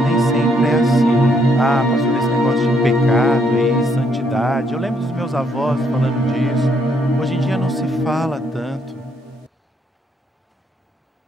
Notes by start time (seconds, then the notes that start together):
Already playing: C3 A#3 D4 F4 A#4 A#5
3.84 C3
3.99 A#3
4.14 D4
4.27 D#4